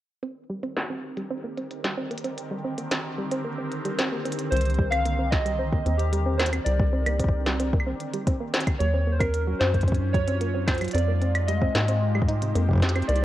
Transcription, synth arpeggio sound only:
0.23 0.30 C4 medium
0.50 0.63 G3 loud
0.63 0.70 C4 loud
0.77 0.84 A#3 medium
0.90 0.97 C4 medium
1.17 1.30 G3 medium
1.30 1.37 C4 loud
1.44 1.51 A#3 medium
1.57 1.64 C4 medium
1.84 1.97 G3 loud
1.97 2.04 C4 medium
2.11 2.18 A#3 medium
2.24 2.31 C4 medium
2.51 2.64 G3 medium
2.64 2.71 C4 loud
2.78 2.85 A#3 medium
2.91 2.98 C4 medium
3.18 3.31 G3 loud
3.31 3.38 C4 loud
3.45 3.52 A#3 medium
3.58 3.65 C4 medium
3.85 3.98 G3 loud
3.98 4.05 C4 loud
4.12 4.19 A#3 medium
4.25 4.32 C4 medium
4.52 4.59 C4 medium
4.79 4.91 G3 loud
4.92 4.99 C4 loud
5.05 5.12 A#3 medium
5.19 5.26 C4 medium
5.45 5.58 G3 medium
5.59 5.66 C4 loud
5.72 5.79 A#3 medium
5.86 5.93 C4 medium
6.12 6.25 G3 loud
6.26 6.33 C4 loud
6.39 6.46 A#3 medium
6.53 6.60 C4 medium
6.79 6.92 G3 loud
6.93 7.00 C4 loud
7.06 7.13 A#3 medium
7.20 7.27 C4 medium
7.46 7.59 G3 loud
7.60 7.67 C4 medium
7.73 7.80 A#3 medium
7.87 7.94 C4 medium
8.14 8.26 G3 loud
8.27 8.34 C4 loud
8.40 8.47 A#3 medium
8.54 8.61 C4 medium
8.80 8.93 F#3 loud
8.94 9.01 C4 medium
9.07 9.14 A#3 medium
9.21 9.28 C4 medium
9.47 9.60 F#3 loud
9.61 9.68 C4 loud
9.74 9.81 A#3 medium
9.88 9.95 C4 medium
10.14 10.27 F#3 loud
10.28 10.35 C4 loud
10.41 10.48 A#3 medium
10.55 10.62 C4 medium
10.81 10.94 F#3 loud
10.95 11.02 C4 loud
11.08 11.15 A#3 medium
11.22 11.29 C4 medium
11.48 11.61 G3 medium
11.62 11.69 C4 loud
11.75 11.82 A#3 medium
11.89 11.95 C4 medium
12.15 12.28 G3 loud
12.29 12.40 D#4 loud
12.42 12.54 C3 medium
12.55 12.62 A#3 loud
12.69 12.81 G4 medium
12.82 12.94 C4 medium
12.96 13.07 C4 medium
13.09 13.16 A#3 medium

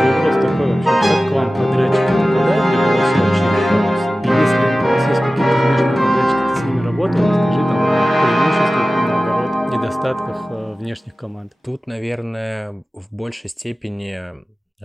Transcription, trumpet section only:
0.00 0.32 E4 medium
0.00 0.32 A#4 medium
0.00 0.32 C5 medium
0.00 0.32 G5 loud
0.33 0.50 C4 medium
0.33 0.50 G4 medium
0.33 0.49 A#4 medium
0.33 0.49 E5 medium
0.85 1.01 G4 medium
0.85 1.01 C5 loud
0.85 1.01 D#5 medium
0.85 1.01 A#5 loud
1.02 1.18 D#4 medium
1.02 1.18 G4 medium
1.02 1.18 C5 medium
1.02 1.18 G#5 loud
1.38 4.21 D#4 medium
1.38 4.21 G#4 medium
1.38 4.21 C5 medium
1.38 4.21 F5 loud
4.27 4.78 G#3 medium
4.27 4.78 D#4 loud
4.27 4.78 G4 loud
4.27 4.78 C5 loud
4.82 5.20 G3 medium
4.82 5.19 C#4 medium
4.82 5.20 E4 medium
4.82 5.20 A#4 loud
5.21 5.29 A#3 medium
5.21 5.29 C#4 medium
5.21 5.29 G#4 medium
5.38 5.93 G3 medium
5.38 5.92 C#4 medium
5.38 5.93 E4 medium
5.38 5.93 A#4 loud
5.97 6.57 A#3 medium
5.97 6.57 E4 medium
5.97 6.57 G4 medium
5.97 6.56 C5 loud
7.19 10.47 G#4 medium
7.19 10.47 D#5 medium
7.19 10.47 G5 medium
7.19 10.47 C6 medium

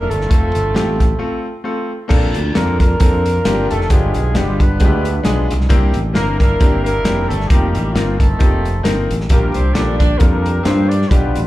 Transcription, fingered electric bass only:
0.11 0.27 G1 medium
0.31 0.52 F1 loud
0.55 0.72 G1 medium
0.75 1.13 A1 medium
2.11 2.32 A#1 loud
2.36 2.53 D2 medium
2.56 2.94 F2 medium
3.00 3.39 F2 medium
3.46 3.67 G1 medium
3.72 3.88 F1 loud
3.91 4.12 G1 loud
4.16 4.37 B1 medium
4.36 4.82 G1 medium
4.81 5.19 D2 loud
5.25 5.47 B1 medium
5.52 5.68 C2 loud
5.70 5.92 C2 loud
5.96 6.13 A1 medium
6.16 6.54 G1 loud
6.61 6.99 G1 loud
7.05 7.26 F1 medium
7.30 7.47 G1 loud
7.50 7.72 F1 loud
7.76 7.93 A1 medium
7.95 8.34 G1 medium
8.41 8.79 F1 loud
8.86 9.07 G1 medium
9.11 9.28 A1 medium
9.30 9.52 A#1 loud
9.55 9.73 C2 medium
9.76 10.14 A#1 medium
10.21 10.59 F2 medium
10.65 11.04 G2 medium
11.11 11.32 B1 loud
11.37 11.46 A1 medium

